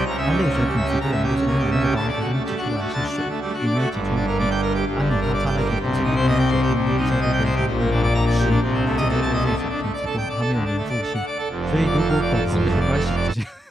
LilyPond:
<<
  \new Staff \with { instrumentName = "Pipe organ" } { \time 4/4 \key g \minor \tempo 4 = 126 << { ais''16 e''16 g'16 cis'16 ais16 g'16 e''16 g'16 ais''16 e''16 g'16 cis'16 ais16 g'16 e''16 g'16 | a''16 d''16 fis'16 a16 g16 fis'16 d''16 fis'16 a''16 d''16 fis'16 a16 g16 fis'16 d''16 fis'16 | r4 r16 g''16 r2 r8 | r4 r16 g''16 r2 r8 |
r4 bes''16 r2 a''16 r8 | r4 r16 g''16 r4. r16 fis''16 r8 | \key d \minor r4 r16 f''16 r2 r8 | } \\ { \tuplet 3/2 { cis8 cis'8 r8 cis'8 r8 cis'8 } cis4 \tuplet 3/2 { cis'8 r8 cis'8 } | \tuplet 3/2 { d8 a8 r8 a8 d'8 a8 d8 d'8 r8 a8 d'8 a8 } | g,16 d16 d'16 bes'16 d''16 r16 bes'16 g'16 g,16 d16 d'16 bes'16 d''16 g''16 bes'16 g'16 | c16 g16 ees'16 c''16 ees''16 r16 c''16 g'16 c16 g16 ees'16 c''16 ees''16 g''16 c''16 g'16 |
bes,16 bes16 d'16 d''16 r16 d''16 g'16 d'16 c16 c'16 a16 ees''16 a'16 r16 ees''16 a'16 | d16 d'16 a16 d''16 a'16 r16 d''16 a'16 d16 d'16 a16 d''16 a'16 r16 d''16 a'16 | f,16 f16 a16 d''16 a'16 r16 d''16 a'16 f,16 f16 a16 d''16 a'16 f''16 d''16 a'16 | } >> }
  \new Staff \with { instrumentName = "Pipe organ" } { \clef bass \time 4/4 \key g \minor cis,2 cis,2 | d,8 r4. d,8 r4. | g,,2 g,,2 | c,2 c,2 |
bes,,2 c,2 | d,16 r4. r16 d,16 r4. r16 | \key d \minor f,,2 f,,2 | }
>>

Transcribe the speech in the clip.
啊，泪水品质不良就是你买那个保养品啊，你挤出来是水的，你没有挤出乳液啊，你怕擦在皮肤上像像酒精一样，一下就挥发，没有办法保湿，这叫做泪水品质不好，它没有粘附性。所以如果狗狗每天都在想这些。